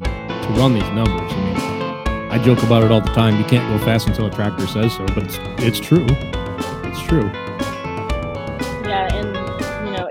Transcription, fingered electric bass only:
X:1
M:4/4
L:1/16
Q:1/4=119
K:F#m
V:1 name="Fingered electric bass" clef=bass
A,,, A,,, A,, =C,, A,,, z A,,,2 A,,, z C,,2 z4 | A,,,6 A,,,2 A,,2 z3 C,, G,,, z | F,,,2 z E,,2 F,,,3 E,,, z F,,,3 A,,, z F,,, | =F,,,2 z =F,,2 F,,,3 F,,2 z2 A,,, z F,, z |
E,,,2 z C,,2 E,,,3 D,, z E,,,3 G,,, z D,, |]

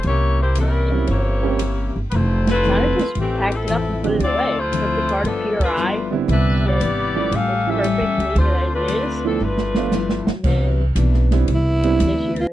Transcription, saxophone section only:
X:1
M:4/4
L:1/16
Q:"Swing" 1/4=115
K:C
V:1 name="Saxophone section"
[_B,EG_d]2 [B,EGc]2 [G,_DE_B]4 [B,EGd]6 z3/2 =B/2 | [A,EFc]2 [A,EFB]6 [E,A,CG]2 [F,CEA]4 z2 | [CFAd]2 [A,EFc]6 [F,B,DA]2 [A,DFB]4 z2 | [DGBe]2 [B,EGd]6 [^CGAf]2 [CGAe]6 |
[A,DFc]2 [A,DFB]4 [F,CDA]2 [A,DFB]6 z2 | z16 |]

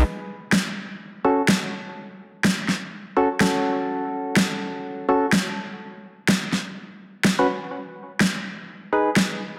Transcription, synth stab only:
X:1
M:4/4
L:1/16
Q:"Swing 16ths" 1/4=125
K:F#dor
V:1 name="Synth stab"
z8 z2 [CFA] z4 z | z8 z2 [CFA] z [CFA]4- | [CFA]8- [CFA]2 [CFA] z4 z | z12 z [CFB] z2 |
z8 z2 [DGB] z4 z |]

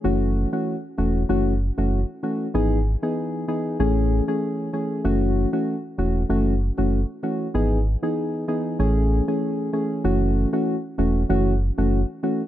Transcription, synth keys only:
X:1
M:4/4
L:1/16
Q:"Swing 16ths" 1/4=96
K:F#dor
V:1 name="Synth keys"
[E,A,CF]3 [E,A,CF] z2 [E,A,CF]2 [E,A,CF]2 z [E,A,CF] z2 [E,A,CF]2 | [E,B,DG]2 z [E,B,DG]3 [E,B,DG]2 [E,A,CG]3 [E,A,CG]3 [E,A,CG]2 | [E,A,CF]3 [E,A,CF] z2 [E,A,CF]2 [E,A,CF]2 z [E,A,CF] z2 [E,A,CF]2 | [E,B,DG]2 z [E,B,DG]3 [E,B,DG]2 [E,A,CG]3 [E,A,CG]3 [E,A,CG]2 |
[E,A,CF]3 [E,A,CF] z2 [E,A,CF]2 [E,A,CF]2 z [E,A,CF] z2 [E,A,CF]2 |]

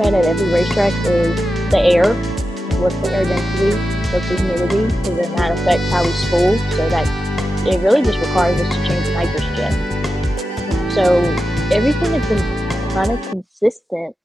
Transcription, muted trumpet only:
X:1
M:4/4
L:1/16
Q:"Swing 16ths" 1/4=90
K:Amix
V:1 name="Muted trumpet"
B6 A2 G2 E4 z2 | z2 F G3 E8 z2 | B8 G6 z2 | d4 c4 B6 z2 |
G4 B4 G6 z2 |]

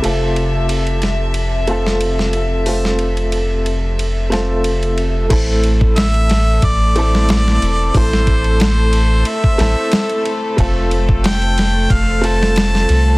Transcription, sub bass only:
X:1
M:4/4
L:1/8
Q:"Swing 16ths" 1/4=91
K:Am
V:1 name="Sub bass" clef=bass
F,,,8- | F,,,8 | A,,,4 A,,,3 E,,, | A,,,4 z A,,, z2 |
F,,,4 F,,,3 C,, |]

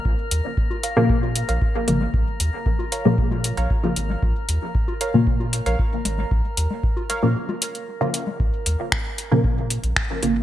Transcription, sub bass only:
X:1
M:4/4
L:1/16
Q:1/4=115
K:Bbm
V:1 name="Sub bass" clef=bass
B,,, z E,, z4 B,,4 B,,, z2 A,,,2 | B,,, z E,, z4 B,,4 B,,, z2 A,,,2 | B,,, z E,, z4 B,,4 B,,, z2 A,,,2 | B,,, z E,, z4 B,, z8 |
B,,, z E,, z4 B,,4 B,,, z2 A,,,2 |]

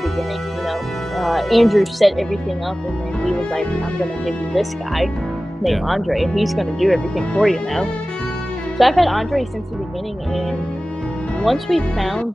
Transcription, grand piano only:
X:1
M:4/4
L:1/16
Q:1/4=118
K:Em
V:1 name="Grand piano" clef=bass
[E,,E,G,B,G]6 [B,,,B,,E,G,B,G]6 [E,,E,G,B,G]2 z2 | [K:E] [E,,E,F,B,F]6 [B,,,B,,E,F,B,F]2 [A,,,A,,E,A,CA]2 z2 [E,,,E,,E,A,CA]2 z2 | [E,,E,G,B,F]6 [B,,,B,,E,G,B,F]2 [A,,,A,,C,A,B,E]2 z2 [E,,,E,,C,A,B,E]2 z/2 C,,/2 =D,,/2 ^D,,/2 | [E,,E,G,B,F]6 [B,,,B,,E,G,B,F]2 [A,,,A,,E,A,CA]2 z2 [E,,,E,,E,A,CA]2 z2 |
[B,,,B,,F,B,F]6 [F,,,F,,D,F,B,F]6 [B,,,B,,D,F,B,F]2 z/2 C,,/2 =D,,/2 ^D,,/2 | [E,,E,G,B,G]6 [B,,,B,,E,G,B,G]2 [A,,,A,,C,E,A,E]2 z2 [E,,,E,,C,E,A,E]2 z2 |]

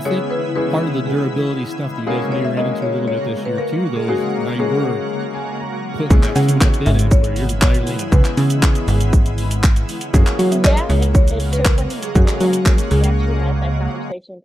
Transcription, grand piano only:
X:1
M:4/4
L:1/8
Q:1/4=119
K:F#mix
V:1 name="Grand piano"
[G,B,CEG]2 [G,B,CEG]3 z3 | [G,A,CFG]2 [G,A,CFG]3 z3 | [G,A,CFG]2 [G,A,CFG]3 g a2 | [G,B,CEG]2 [G,B,CEF]3 z3 |
[G,B,CEG]2 [G,B,CEG]3 z3 | [G,A,CFG]2 [G,A,CFG]3 z3 | [G,A,CFG]2 [G,A,CFG]3 z3 |]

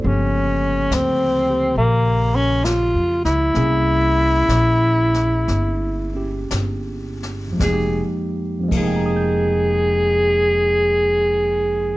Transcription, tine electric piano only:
X:1
M:4/4
L:1/8
Q:"Swing" 1/4=60
K:Fm
V:1 name="Tine electric piano"
=A z6 z | z8 | z2 [Begbe'g']6 |]
V:2 name="Tine electric piano"
[D,F,B,G]3 G4- G | [B,D=EA]4- [B,DEA] [DG]3 | [F,,F,A,B,EG] z [F,,F,A,B,EA]6 |]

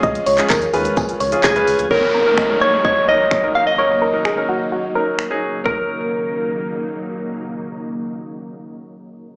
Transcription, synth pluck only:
X:1
M:4/4
L:1/16
Q:1/4=128
K:Ebm
V:1 name="Synth pluck"
e2 d2 B2 A z A2 d z4 z | d2 B2 e2 d z e2 d z d3 z | d2 B2 A2 G z G2 B z4 z | B12 z4 |
z16 |]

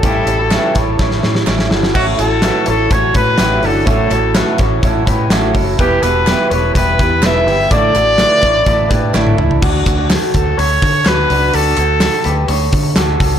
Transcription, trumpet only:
X:1
M:4/4
L:1/8
Q:1/4=125
K:D
V:1 name="Trumpet"
A4- A z3 | F A2 A c B2 A | A3 z4 z | G B2 B B2 e2 |
d6- d z | z3 A c2 B2 | A4 z4 |]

